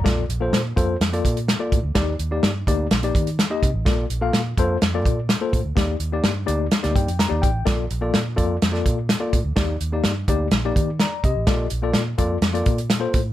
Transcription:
<<
  \new Staff \with { instrumentName = "Tine electric piano" } { \time 4/4 \key bes \major \tempo 4 = 126 << { r1 | r1 | r1 | r2 r8 g''8 bes''8 g''8 |
r1 | r2. <d'' bes''>8 <g' ees''>8~ | <g' ees''>8 r2. r8 | } \\ { <bes f' a' d''>8 r16 <bes f' a' c''>8 r16 <bes f' a' c''>8 r16 <bes f' a' d''>8 r8 <bes f' a' d''>8 r16 | <bes ees' g' d''>8 r16 <bes ees' g' d''>8 r16 <bes ees' g' d''>8 r16 <bes ees' g' d''>8 r8 <bes ees' g' ees''>8 r16 | <bes f' a' d''>8 r16 <bes f' a' f''>8 r16 <bes f' a' c''>8 r16 <bes f' a' d''>8 r8 <bes f' a' c''>8 r16 | <bes ees' g' d''>8 r16 <bes ees' g' d''>8 r16 <bes ees' g' d''>8 r16 <bes ees' g' d''>8 r8 <bes ees' g' d''>8 r16 |
<bes f' a' d''>8 r16 <bes f' a' d''>8 r16 <bes f' a' d''>8 r16 <bes f' a' d''>8 r8 <bes f' a' d''>8 r16 | <bes ees' g' d''>8 r16 <bes ees' g' d''>8 r16 <bes ees' g' d''>8 r16 <bes ees' g' d''>8 r4 r16 | <bes f' a' d''>8 r16 <bes f' a' d''>8 r16 <bes f' a' d''>8 r16 <bes f' a' d''>8 r8 <bes f' a' c''>8 r16 | } >> }
  \new Staff \with { instrumentName = "Fingered electric bass" } { \clef bass \time 4/4 \key bes \major bes,,8 bes,,8 bes,8 f,8 f,8 bes,8. r16 a,16 d,16 | ees,8 ees,8 g,8 d,8 bes,,8 ees8. r16 c16 a,,16 | bes,,8 bes,,8 bes,8 f,8 f,8 bes,8. r16 a,16 d,16 | ees,8 ees,8 g,8 d,8 r16 d,16 g,16 f,8 ees,16 a,,8 |
bes,,8 bes,,8 bes,8 f,8 f,8 bes,8. r16 a,16 d,16 | r8 ees,8 g,8 d,8 bes,,8 ees8. r16 c16 a,,16 | bes,,8 bes,,8 bes,8 f,8 f,8 bes,4 a,8 | }
  \new DrumStaff \with { instrumentName = "Drums" } \drummode { \time 4/4 <hh bd sn>8 hh8 <hh sn>8 <hh bd>8 <hh sn>16 hh16 <hh bd>16 hh16 <hh sn>8 <hh bd>8 | <hh bd sn>8 hh8 <hh sn>8 <hh bd>8 <hh sn>16 hh16 <hh bd>16 hh16 <hh sn>8 <hh bd>8 | <hh bd sn>8 hh8 <hh sn>8 <hh bd>8 <hh sn>8 <hh bd>8 <hh sn>8 <hh bd>8 | <hh bd sn>8 hh8 <hh sn>8 hh8 <hh sn>16 <hh sn>16 <hh bd>16 hh16 <hh sn>8 <hh bd>8 |
<hh bd sn>8 hh8 <hh sn>8 <hh bd>8 <hh sn>16 sn16 <hh bd>8 <hh sn>8 <hh bd>8 | <hh bd sn>8 hh8 <hh sn>8 <hh bd>8 <hh sn>8 <hh bd>8 <hh sn>8 <hh bd>8 | <hh bd sn>8 hh8 <hh sn>8 <hh bd>8 <hh sn>16 hh16 <hh bd>16 hh16 <hh sn>8 <hh bd>8 | }
>>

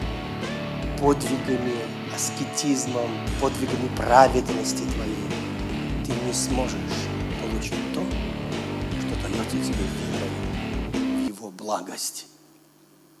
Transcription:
<<
  \new Staff \with { instrumentName = "Electric slide guitar" } { \time 4/4 \key d \mixolydian \tempo 4 = 149 r4 d''2 e''8 d''8 | d''8 r2. r8 | r1 | r1 |
r1 | r1 | r1 | }
  \new Staff \with { instrumentName = "Overdriven electric guitar" } { \clef bass \time 4/4 \key d \mixolydian <d, a, d a fis'>8 <d a fis'>8 <d, a, d a fis'>8 <d a fis'>4. <a, d a fis'>8 <d a fis'>8 | <d, a, d a fis'>8 <d a fis'>8 <d, a, d a fis'>8 <d a fis'>4. <a, d a fis'>8 <d a fis'>8 | <d, a, d>4 <g, d g>4 <d, a, d>8. r16 <c g c'>4 | <d, a, d>4 <g, d g>4 <d, a, d>8. r16 <c g c'>4 |
<d, a, d>4 <g, d g>4 <d, a, d>8. r16 <c g c'>4 | <d, a, d>4 <g, d g>4 <c g c'>8 <g, d g>8 <f, c f>8 <c g c'>8 | <d, a, d>4 <g, d g>4 <d, a, d>8. r16 <c g c'>4 | }
  \new Staff \with { instrumentName = "Picked electric bass" } { \clef bass \time 4/4 \key d \mixolydian d,,8 d,,8 d,,8 d,,8 d,,8 a,,8 a,,8 d,,8 | r1 | d,,4 g,,4 d,,8. r16 c,4 | d,,4 g,,4 d,,8. r16 c,4 |
d,,4 g,,4 d,,8. r16 c,4 | d,,4 g,,4 c,8 g,,8 f,,8 c,8 | d,,4 g,,4 d,,8. r16 c,4 | }
  \new DrumStaff \with { instrumentName = "Drums" } \drummode { \time 4/4 <hho bd>4 <hho sn>4 <hho bd>8 bd8 <hho sn>4 | r4 r4 r4 r4 | <cymc bd>4 <hho sn>8. bd16 <hho bd>8 bd8 <hho sn>4 | <hho bd>4 <hho sn>8. <bd sn>16 <hho bd>8 bd8 <hho sn>4 |
<hho bd>4 <hho sn>8. bd16 <hho bd>8 bd8 <hho sn>4 | <hho bd>4 <hho sn>8. bd16 <hho bd>8 bd8 <hho sn>4 | <cymc bd>4 <hho sn>8. <bd sn>16 <hho bd>8 bd8 <hho sn>4 | }
>>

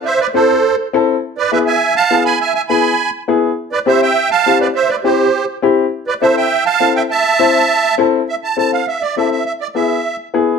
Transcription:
<<
  \new Staff \with { instrumentName = "Accordion" } { \time 4/4 \key a \minor \tempo 4 = 204 <c'' e''>8 <b' d''>8 <a' c''>4. r4. | r8 <b' d''>8 <b' e''>8 <e'' gis''>4 <f'' a''>4 <gis'' b''>8 | <e'' gis''>8 <e'' gis''>8 <gis'' b''>4. r4. | r8 <b' d''>8 <c'' e''>8 <e'' g''>4 <f'' a''>4 <b' d''>8 |
<c'' e''>8 <b' d''>8 <g' c''>4. r4. | r8 <b' d''>8 <c'' e''>8 <e'' g''>4 <f'' a''>4 <e'' g''>8 | <e'' a''>2. r4 | e''8 a''8 a''8 f''8 e''8 d''8 e''8 e''8 |
e''8 d''8 e''4. r4. | }
  \new Staff \with { instrumentName = "Upright piano" } { \time 4/4 \key a \minor r4 <c' e' a'>8 r4. <c' e' a'>8 r8 | r4 <b e' gis'>8 r4. <b e' gis'>8 r8 | r4 <b e' gis'>8 r4. <b e' gis'>8 r8 | r4 <c' e' g'>8 r4. <c' e' g'>8 r8 |
r4 <c' e' g'>8 r4. <c' e' g'>8 r8 | r4 <c' e' a'>8 r4. <c' e' a'>8 r8 | r4 <c' e' c''>8 r4. <c' e' a'>8 r8 | r4 <c' e' a'>8 r4. <c' e' a'>8 r8 |
r4 <b e' gis'>8 r4. <b e' gis'>8 r8 | }
>>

